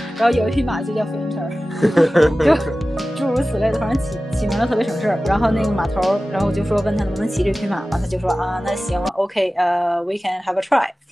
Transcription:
Already playing: D#3 F#3 A#3 C#4 F#4 C#5, swell
0.17 clap
0.33 F#2, closed hi-hat
0.53 kick
0.70 F#3 A#3 C#4
2.14 C#5
2.21 C#2 C#3 E3 B3 D#4 B4, kick, closed hi-hat
2.59 C#5, closed hi-hat
2.81 muted fingered electric bass stroke, kick
2.97 D#5, snare, closed hi-hat
3.36 B1, closed hi-hat
3.73 C#5, closed hi-hat
3.95 kick
4.12 muted fingered electric bass stroke, closed hi-hat
4.33 B1, kick
4.49 A#4, snare, closed hi-hat
4.88 open hi-hat
5.25 C#2 E3 B3 D#4 G#4, kick, closed hi-hat
5.63 C#5, closed hi-hat
5.85 muted fingered electric bass stroke, kick
6.02 snare, closed hi-hat
6.40 G#1 E3 B3 D#4, closed hi-hat
6.78 closed hi-hat
6.99 kick
7.16 muted fingered electric bass stroke, closed hi-hat
7.37 B1, kick
7.54 snare, closed hi-hat
7.92 A#1 G#3 A#3 D4, kick, open hi-hat
8.29 A#4, closed hi-hat
8.67 C5, closed hi-hat
8.89 muted fingered electric bass stroke, kick
9.05 G#3 D5, closed hi-hat

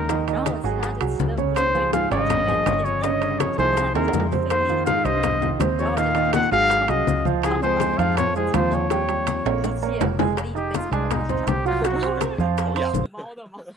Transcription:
Already playing: C#2 D#2 A#4
0.09 D#3 D#4 D#5, high bongo, high conga, high timbale, maracas
0.28 D#3 D#4 D#5, high bongo, high conga, high timbale, maracas
0.46 high bongo, high conga, high timbale, maracas
0.64 G#1 F#3 F#4 G#4, maracas
0.83 high bongo, high conga, high timbale, maracas
1.00 C2 F#3 F#4 G#4, high bongo, high conga, high timbale, maracas
1.19 C#2, high bongo, low bongo, high conga, maracas
1.38 C#3 C#4 C#5, high bongo, high conga, maracas
1.56 D#2 C5, high bongo, high conga, high timbale, maracas
1.74 F3 F4 G#4, high bongo, high conga, maracas
1.92 G#2 F3 F4 G#4 F5, high bongo, high conga, high timbale, maracas
2.11 G#1 G2 C#3 C#4 C#5 D#5, high conga, high timbale, maracas
2.30 high bongo, high conga, low conga, high timbale, maracas
2.47 F3 F4 G#4, high bongo, high conga, low conga, maracas
2.66 G1 C#3 C#4 C#5, high bongo, low bongo, high conga, high timbale, low timbale, maracas
2.84 F2 C#5, high bongo, maracas
3.03 G2 C#3 C#4 C#5 D#5, high bongo, high conga, high timbale, maracas
3.21 C#3 C#4 C#5, high bongo, high conga, high timbale, maracas
3.39 F2 C#5, high bongo, high conga, high timbale, maracas
3.58 C2 D#2 F3 E4 G#4 C5, maracas
3.77 high bongo, high conga, high timbale, maracas
3.95 D#2 C3 E4 G#4 A#4, high bongo, high timbale, maracas
4.08 high timbale
4.13 F2, high bongo, low bongo, high conga, maracas
4.20 low timbale
4.32 C3 C4 C5, high bongo, high conga, low timbale, maracas
4.50 D#2 C5, high bongo, high conga, high timbale, maracas
4.68 D#3 D#4 F4, high bongo, high conga, maracas
4.86 G#2 D#3 D#4 F4 F5, high bongo, high conga, high timbale, maracas
5.05 C2 G2 C3 C4 C5 D#5, high timbale, maracas
5.23 high bongo, high conga, low conga, high timbale, maracas
5.41 D#3 D#4 F4, high bongo, high conga, low conga, maracas
5.59 D#2 C3 C4 C5, high bongo, low bongo, high conga, high timbale, low timbale, maracas
5.79 F2 C#5, high bongo, maracas
5.96 A#2 D#3 D#4 D#5 F5, high bongo, high conga, high timbale, maracas
6.15 D#3 D#4 D#5, high bongo, high conga, high timbale, maracas
6.33 A#2 F#5, high bongo, high conga, high timbale, maracas
6.51 G#1 G#2 F#3 F#4 G#4 F5, maracas
6.70 high bongo, high conga, high timbale, maracas
6.88 C2 F#2 F#3 F#4 G#4 D#5, high bongo, high conga, high timbale, maracas
7.07 C#2, high bongo, low bongo, high conga, maracas
7.25 F3 F4 F5, high bongo, high conga, maracas
7.43 C2 G#4, high bongo, high conga, high timbale, maracas
7.62 F2 G#3 G#4 C5, high bongo, high conga, maracas
7.80 G#3 G#4 C5, high bongo, high conga, high timbale, maracas
7.98 F2 G#2 F3 F4 F5, high conga, high timbale, maracas
8.17 F2 C#5, high bongo, high conga, low conga, high timbale, maracas
8.35 C2 G#3 G#4 C5, high bongo, high conga, maracas
8.54 D#2 F2 F3 F4 C5 F5, high bongo, low bongo, high conga, high timbale, low timbale, maracas
8.72 F2 C#5, high bongo, high conga, maracas
8.90 G3 G4 G5, high bongo, high timbale, maracas
9.09 G3 G4 G5, high conga, high timbale, maracas
9.27 high conga, high timbale, maracas
9.45 A#1 A#3 A#4 C#5, high timbale, maracas
9.64 low bongo, high conga, high timbale, maracas
9.82 A#3 A#4 C#5, high conga, maracas
10.00 F1, low bongo, high conga, low timbale, maracas
10.19 G#3 G#4 G#5, low bongo, high conga, low timbale, maracas
10.37 high bongo, high timbale, maracas
10.55 D#4 G4 D#5 D#6, high bongo, high conga, maracas
10.74 F4, high bongo, high conga, high timbale, maracas
10.91 C2 G#3 D4 G#4 G#5, high timbale, maracas
11.11 D#4, high bongo, high conga, low conga, high timbale, maracas
11.29 C4 C5 C6, high bongo, high conga, low conga, maracas
11.47 C2 G4, high bongo, low bongo, high conga, high timbale, maracas
11.65 F#3 F4 F#4 F#5, high bongo, maracas
11.84 F#3 F#4 F#5, high bongo, high conga, high timbale, maracas
12.02 C4 C5 C6, high bongo, high conga, high timbale, maracas
12.21 high bongo, high conga, high timbale, maracas
12.38 F2 F3 F4 F5, maracas
12.58 high bongo, high conga, high timbale, maracas
12.76 C4 C5 C6, high bongo, high conga, high timbale, maracas
12.93 A#1, high bongo, low bongo, high conga, maracas

